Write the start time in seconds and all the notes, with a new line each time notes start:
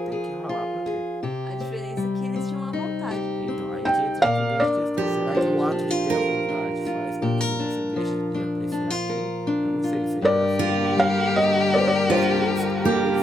Already playing: F3 C4 F4 G#4 A#4 C5
0.12 G#4
0.49 F4
0.86 G#4
1.23 C3 G4
1.60 C4
1.97 G3
2.36 C4
2.73 D#4
3.11 G4
3.48 C4
3.85 D#4 G5
4.22 A#2 A#4 D5 F5
4.60 D4 D5
4.97 F3 G4
5.35 D4 F4 C5
5.72 D4
5.90 F4
6.10 A#4
6.49 D4
6.86 F4
7.22 A#2 G4
7.41 A#4
7.59 D4
7.96 F3
8.34 D4
8.72 D4
8.90 F4
9.09 A#4
9.47 D4
9.84 F4
10.22 G2 D3 G3 A#3 G4 A#4 D5
10.59 F4 A#4
10.97 G3 F5
11.36 D#5
11.74 A#4 D5
11.80 C5
11.88 D5
12.10 D4 F4 C5
12.85 A#3 D4 G4 A#4